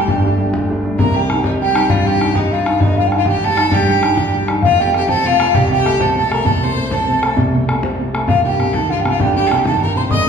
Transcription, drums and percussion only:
0.08 bodhran medium
0.25 bodhran soft
0.54 bodhran medium
0.99 bodhran loud
1.30 bodhran medium
1.44 bodhran medium
1.75 bodhran medium
1.90 bodhran loud
2.07 bodhran soft
2.21 bodhran medium
2.35 bodhran loud
2.52 bodhran soft
2.66 bodhran medium
2.81 bodhran medium
3.12 bodhran medium
3.26 bodhran medium
3.57 bodhran medium
3.72 bodhran medium
3.88 bodhran soft
4.03 bodhran medium
4.17 bodhran loud
4.34 bodhran soft
4.48 bodhran medium
4.62 bodhran medium
4.94 bodhran medium
5.09 bodhran medium
5.40 bodhran medium
5.54 bodhran loud
5.72 bodhran soft
5.86 bodhran medium
6.01 bodhran medium
6.17 bodhran soft
6.32 bodhran medium
6.46 bodhran medium
6.91 bodhran medium
7.23 bodhran medium
7.37 bodhran medium
7.54 bodhran soft
7.69 bodhran medium
7.83 bodhran medium
8.00 bodhran soft
8.15 bodhran medium
8.29 bodhran medium
8.60 bodhran medium
8.74 bodhran medium
9.05 bodhran medium
9.20 bodhran medium
9.37 bodhran soft
9.51 bodhran medium
9.65 bodhran medium
9.82 bodhran soft
10.11 bodhran medium

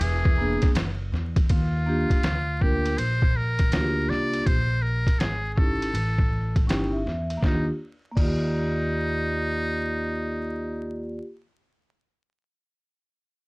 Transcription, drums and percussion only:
0.01 ride medium
0.25 kick medium
0.62 kick medium
0.62 snare soft
0.62 ride medium
0.75 snare loud
0.75 hi-hat pedal medium
0.75 ride medium
1.14 snare soft
1.36 kick loud
1.36 ride medium
1.49 kick loud
1.49 ride medium
2.10 kick medium
2.10 ride medium
2.23 snare loud
2.23 hi-hat pedal soft
2.23 ride medium
2.61 kick medium
2.85 ride medium
2.98 ride medium
3.22 kick medium
3.59 kick medium
3.59 ride medium
3.72 snare loud
3.72 hi-hat pedal soft
3.72 ride medium
4.11 snare soft
4.33 ride medium
4.46 kick loud
4.46 ride medium
5.07 kick medium
5.07 ride medium
5.20 snare loud
5.20 hi-hat pedal soft
5.20 ride medium
5.58 kick medium
5.82 ride medium
5.95 ride medium
6.18 kick medium
6.56 kick medium
6.56 ride medium
6.69 snare loud
6.69 hi-hat pedal soft
6.69 ride medium
7.07 snare soft
7.30 ride soft
7.43 kick medium
7.43 snare medium
8.17 kick medium
8.17 crash medium

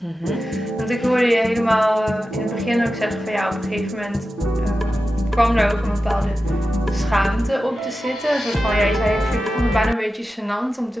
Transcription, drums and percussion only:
0.27 low conga medium
0.27 shaker medium
0.41 shaker soft
0.52 high conga medium
0.52 shaker loud
0.67 shaker soft
0.78 low conga medium
0.78 shaker medium
0.93 shaker medium
1.03 high conga medium
1.03 shaker medium
1.19 shaker medium
1.31 shaker medium
1.44 high conga medium
1.44 shaker medium
1.56 high conga medium
1.56 shaker loud
1.70 high conga medium
1.70 shaker medium
1.82 shaker medium
1.96 shaker soft
2.07 high conga medium
2.07 low conga medium
2.07 shaker medium
2.22 shaker medium
2.34 low conga medium
2.34 shaker medium
2.48 shaker soft
2.59 high conga medium
2.59 shaker loud
2.74 shaker soft
2.85 low conga medium
2.85 shaker medium
3.00 shaker soft
3.10 high conga medium
3.10 shaker loud
3.26 shaker medium
3.38 shaker medium
3.51 high conga medium
3.51 shaker medium
3.63 high conga medium
3.63 shaker loud
3.77 high conga medium
3.77 shaker medium
3.89 shaker medium
4.03 shaker soft
4.14 high conga medium
4.14 low conga medium
4.14 shaker medium
4.30 shaker medium
4.41 low conga medium
4.41 shaker medium
4.55 shaker soft
4.66 high conga medium
4.66 shaker loud
4.81 cross-stick medium
4.81 shaker soft
4.92 low conga medium
4.92 shaker medium
5.07 shaker medium
5.17 high conga medium
5.17 shaker medium
5.33 cross-stick medium
5.33 shaker medium
5.45 shaker medium
5.58 high conga medium
5.58 shaker medium
5.70 cross-stick loud
5.70 high conga medium
5.70 shaker loud
5.84 high conga medium
5.84 shaker medium
5.96 shaker medium
6.10 cross-stick medium
6.10 shaker soft
6.21 high conga medium
6.21 low conga medium
6.21 shaker medium
6.37 shaker medium
6.48 low conga medium
6.48 shaker medium
6.62 shaker soft
6.73 high conga medium
6.73 shaker loud
6.87 cross-stick medium
6.87 high conga soft
6.87 shaker soft
6.99 low conga medium
6.99 shaker medium
7.14 shaker medium
7.24 cross-stick medium
7.24 high conga medium
7.24 shaker medium
7.40 shaker medium
8.54 kick loud
8.54 low conga medium
8.54 shaker medium
8.69 shaker soft
8.80 high conga medium
8.80 shaker loud
8.94 cross-stick medium
8.94 high conga medium
8.94 shaker soft
9.06 kick medium
9.06 low conga medium
9.06 shaker medium
9.21 shaker medium
9.31 high conga medium
9.31 shaker loud
9.46 cross-stick loud
9.46 shaker medium
9.58 kick loud
9.58 shaker medium
9.72 kick medium
9.72 high conga medium
9.72 shaker medium
9.84 cross-stick loud
9.84 high conga medium
9.84 shaker loud

